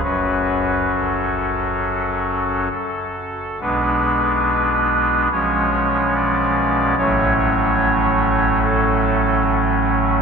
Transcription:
X:1
M:4/4
L:1/8
Q:1/4=72
K:F#m
V:1 name="Pipe organ"
B2 A4 A2 | B4 c2 d2 | c c3 A2 z2 |]
V:2 name="Pipe organ" clef=bass
[F,,,F,,F,CF]6 z2 | [B,,,B,,G,B,D]4 [B,,,B,,^E,G,C]4 | [A,,,A,,F,A,C]8 |]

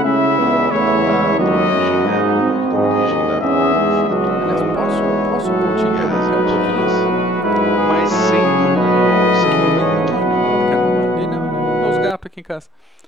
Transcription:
X:1
M:3/4
L:1/8
Q:1/4=89
K:C#phr
V:1 name="Trumpet"
e2 c2 ^d2- | ^d z d2 e2 | ^d2 c2 A2 | B4 B2 |
[K:Alyd] c2 d4 | f3 z f2 |]
V:2 name="Trumpet"
E2 E2 F2 | ^D z G2 G2 | F2 E2 F2 | ^D D F2 E G |
[K:Alyd] A G B2 A c | B3 z B2 |]
V:3 name="Trombone" clef=bass
C B, A, G, F,2 | G, ^B,2 z C G, | F, E, G,2 F, A, | F,2 F,2 G,2 |
[K:Alyd] F,4 E,2 | F, G, F, E, D, D, |]
V:4 name="Euphonium" clef=bass
C, C,, E,,2 ^D,, F,, | G,, z G,, ^D,, E,,2 | C,, G,, E,,2 A,,2 | B,, G,, A,, B,, G,,2 |
[K:Alyd] A,, C, B,, A,, C, G,, | B,,3 z B,,2 |]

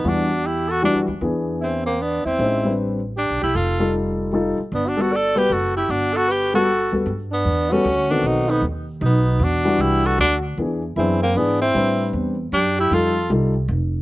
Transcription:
X:1
M:3/4
L:1/16
Q:"Swing" 1/4=154
K:G
V:1 name="Alto saxophone"
F4 G2 A2 F2 z2 | z4 E2 C2 D2 E2- | E4 z4 G2 G2 | A4 z8 |
(3D2 F2 A2 d2 B2 A2 G2 | F2 A2 B2 A4- A z | z2 D4 F4 F2 | F2 ^D2 z4 D4 |
F4 G2 A2 F2 z2 | z4 E2 C2 D2 E2- | E4 z4 G2 G2 | A4 z8 |]
V:2 name="Grand piano"
[E,G,DF]2 z6 [E,G,DF]2 z2 | [E,B,D^G]6 z6 | [_A,^C_E=c]2 [G,=CDB]4 z6 | z2 [G,_E=FA]6 [G,EFA]2 z2 |
z2 [G,B,FA]2 z2 [G,B,FB]2 z4 | z6 [G,B,FA]2 z2 [G,B,FA]2 | z6 [G,B,FA]2 z2 [_E,B,CA]2- | [_E,B,CA]4 z8 |
z2 [E,G,DF]6 z4 | [E,B,D^G]2 z2 [E,B,DG]2 z2 [E,B,DG]2 z2 | [G,CDB]6 z6 | [G,_E=FA]2 z2 [G,EFA]2 z6 |]
V:3 name="Tenor saxophone"
D4 E2 F2 D2 z2 | z4 C2 _B,2 =B,2 C2- | C4 z4 D2 E2 | =F4 z8 |
(3B,2 D2 F2 A2 G2 F2 E2 | D2 F2 G2 F4- F z | z2 B,4 ^C4 D2 | ^D2 B,2 z4 B,4 |
D4 E2 F2 D2 z2 | z4 C2 _B,2 =B,2 C2- | C4 z4 D2 E2 | =F4 z8 |]
V:4 name="Upright bass" clef=bass
E,,8- (3E,,2 F,,2 _E,,2 | E,,8- E,,2 E,,2 | A,,,8- (3A,,,2 B,,,2 C,,2 | =F,,,8- F,,,2 z2 |
G,,,8 F,,,4 | G,,,8- G,,,2 D,,2 | G,,4 E,,4 D,,4 | B,,,4 ^D,,4 B,,,4 |
E,,4 C,,4 D,,4 | E,,4 F,,4 ^G,,4 | A,,4 E,,4 F,,4 | =F,,4 C,,4 =F,,,4 |]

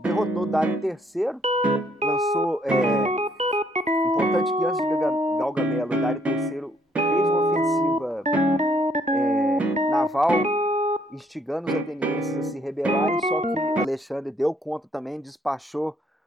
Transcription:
X:1
M:4/4
L:1/8
Q:"Swing" 1/4=174
K:D#m
V:1 name="Tonewheel organ"
z8 | B2 z G3 z F | G F G B G F =E2 | F3 D4 z |
z8 | G3 =E3 z =D | C D2 =D C3 z | D2 z F G3 z |
z8 | z2 G E F A, D F |]
V:2 name="Hollow-body jazz guitar"
[G,,F,B,D]3 [G,,F,B,D] z4 | z [C,G,B,=E] z4 z [C,G,B,E] | [C,G,B,=E] z6 z | [G,,F,B,D] z6 z |
[D,C=E=G] z [D,CEG] z [D,CEG] z3 | [=E,B,=DG]4- [E,B,DG] z3 | [D,=G,C=E] z6 [^G,,F,B,D] | z3 [G,,F,B,D] z4 |
z3 [D,B,C=G] z [D,B,CG]3 | z2 [G,,F,B,D] z4 [G,,F,B,D] |]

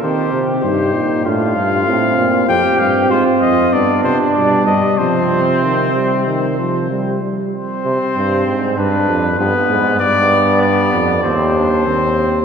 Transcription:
X:1
M:4/4
L:1/8
Q:1/4=96
K:Fdor
V:1 name="Trumpet"
c z c2 f4 | [K:Cm] g f c e d c d e | c6- c z | c4 =B2 B2 |
d2 d2 c4 |]
V:2 name="Flugelhorn"
G2 G2 F4 | [K:Cm] G2 F2 D4 | C6- C z | C4 D2 =B,2 |
=B,4 C D C2 |]
V:3 name="Euphonium" clef=bass
C2 E2 D2 C2 | [K:Cm] C4 =B,2 G,2 | F,2 E, G, E, F, G, G, | z8 |
z8 |]
V:4 name="Bass trombone" clef=bass
E, C, G,, B,, =A,, G,, A,, B,, | [K:Cm] F,, G,, A,, F,, G,, C, =B,, G,, | C,6- C, z | z C, G,, A,, G,, F,, G,, A,, |
G,,3 F,, E,,2 E,,2 |]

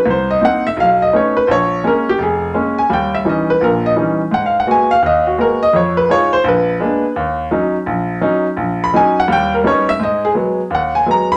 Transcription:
X:1
M:4/4
L:1/8
Q:"Swing" 1/4=169
K:Bbphr
V:1 name="Grand piano"
=c e g _f =f ^d ^c =B | [=cd]2 B =G A2 z a | =g _f e c B e z2 | (3g f g a f e G B e |
d c d =c _c4 | z8 | z c' a g =g B d _f | [K:G#m] d G z2 f g a b |]
V:2 name="Grand piano" clef=bass
=C,,2 [B,=CE] z =B,,,2 [=A,=B,^C^D] z | B,,,2 [A,B,D] z F,,,2 [A,B,D] z | [E,,=G,]2 [_F,G,DE] z [B,,,B,,]2 [F,G,DE] z | A,,2 [A,B,CG] z E,,2 [A,B,CG] z |
F,,2 [A,EF] z B,,,2 [A,B,C=D] z | E,,2 [G,DE] z B,,,2 [G,DE] z | B,,,2 [G,DE] z [E,,=G,]2 [G,CDE] z | [K:G#m] G,,2 [F,G,B,] z D,,2 [F,G,B,] z |]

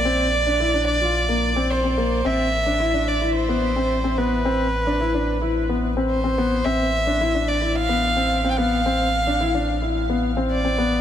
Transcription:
X:1
M:4/4
L:1/16
Q:1/4=109
K:Am
V:1 name="Violin"
d12 c4 | e6 d2 c6 B2- | B8- B2 z2 c4 | e6 d2 f4- f3/2 g/2 f2- |
f8- f2 z2 d4 |]
V:2 name="Grand piano"
C2 z D E D2 F2 _B,2 C2 C B,2 | C2 z D E D2 E2 B,2 C2 C B,2 | C2 z D E D2 E2 B,2 C2 C B,2 | C2 z D E D2 E2 B,2 C2 C B,2 |
C2 z D E D2 E2 B,2 C2 C B,2 |]
V:3 name="Sub bass" clef=bass
_B,,,16 | A,,,16- | A,,,16 | A,,,16- |
A,,,16 |]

